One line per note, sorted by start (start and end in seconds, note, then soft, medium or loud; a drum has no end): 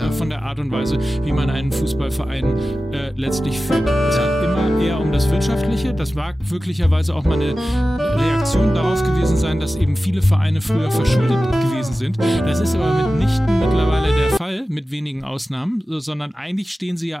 0.00 0.83 A1 medium
0.00 0.27 D3 medium
0.00 0.27 A3 medium
0.71 1.26 E3 medium
0.71 1.26 A3 medium
0.71 1.27 D4 medium
0.71 1.27 G4 medium
0.71 1.27 B4 medium
0.86 1.26 B1 medium
1.29 2.37 C2 medium
1.29 1.54 D3 medium
1.29 1.54 G3 soft
1.29 1.54 C4 soft
1.29 1.54 F#4 soft
1.29 1.55 A4 medium
1.71 2.36 E3 medium
1.71 2.36 A3 soft
1.71 2.36 D4 soft
1.71 2.36 G4 soft
1.71 2.36 B4 medium
2.42 2.56 B1 medium
2.42 2.97 E3 medium
2.42 2.97 A3 soft
2.42 2.97 D4 medium
2.42 2.97 G4 medium
2.42 2.97 B4 medium
2.57 3.80 G1 medium
3.26 3.66 D3 medium
3.26 3.66 G3 medium
3.26 3.66 C4 medium
3.26 3.67 F#4 medium
3.26 3.67 A4 medium
3.69 4.24 E3 medium
3.69 4.24 A3 medium
3.69 3.77 C4 medium
3.69 4.24 D4 medium
3.69 3.78 E4 medium
3.69 4.24 G4 medium
3.69 4.25 C5 medium
3.83 5.08 C2 medium
3.83 4.50 A3 medium
3.83 4.52 D4 loud
4.55 4.97 D3 medium
4.55 5.10 E3 medium
4.55 5.10 A3 medium
4.55 5.01 A3 medium
4.55 5.10 D4 medium
4.55 5.10 G4 medium
4.55 5.10 B4 medium
4.97 6.25 D3 medium
4.97 6.26 G3 medium
5.12 6.36 C2 medium
6.40 6.81 G2 medium
6.82 7.24 E2 medium
7.24 7.66 D2 medium
7.24 7.50 E3 medium
7.24 7.50 A3 medium
7.24 7.50 D4 medium
7.24 7.50 G4 medium
7.24 7.50 B4 medium
7.31 7.54 A3 medium
7.56 7.74 A#3 medium
7.67 7.93 C2 medium
7.73 7.98 B3 medium
7.95 8.18 D4 medium
7.95 muted upright bass stroke soft
8.09 8.51 A1 medium
8.17 8.43 E4 medium
8.42 8.60 C#4 medium
8.53 8.94 B1 medium
8.53 8.77 E3 medium
8.53 8.77 A3 medium
8.53 8.78 D4 medium
8.53 8.78 G4 medium
8.53 8.78 B4 medium
8.58 8.82 D4 medium
8.83 9.35 F#4 medium
8.95 9.36 C2 medium
9.21 9.77 E3 medium
9.21 9.76 A3 medium
9.21 9.77 D4 medium
9.21 9.77 G4 medium
9.21 9.77 B4 medium
9.37 9.79 D2 medium
9.80 10.21 F#2 medium
10.23 10.64 G2 medium
10.65 11.06 A2 medium
10.65 10.79 A3 medium
10.78 10.88 D4 medium
10.87 11.01 G4 medium
10.94 11.47 E3 medium
10.94 11.47 A3 medium
10.94 11.48 D4 soft
10.94 11.48 G4 medium
10.94 11.48 B4 medium
11.00 11.10 B4 medium
11.07 11.48 B2 medium
11.07 11.21 C5 medium
11.20 11.31 A4 medium
11.30 11.43 G4 medium
11.42 11.49 F#4 medium
11.50 11.91 C3 medium
11.50 11.91 E4 medium
11.92 12.33 A2 medium
12.18 12.74 B2 medium
12.18 12.73 F#3 medium
12.18 12.74 E4 medium
12.18 12.40 E4 medium
12.18 12.74 A4 medium
12.18 12.74 C5 medium
12.33 12.75 E2 medium
12.38 12.63 D4 medium
12.64 12.82 E4 medium
12.76 13.18 C2 medium
12.81 13.08 F#4 loud
13.06 13.23 A3 medium
13.19 13.60 A1 medium
13.19 13.47 C4 medium
13.47 13.66 E4 medium
13.60 14.03 B1 medium
13.60 13.86 E3 medium
13.60 13.86 A3 medium
13.60 13.86 D4 medium
13.60 13.86 G4 medium
13.60 13.86 B4 medium
13.65 13.91 F#4 medium
13.92 14.07 G4 medium
14.03 14.37 C2 medium
14.03 14.31 A4 loud
14.30 14.37 E3 medium
14.30 14.37 A3 medium
14.30 14.37 D4 medium
14.30 14.37 G4 medium
14.30 14.37 G4 loud
14.30 14.37 B4 medium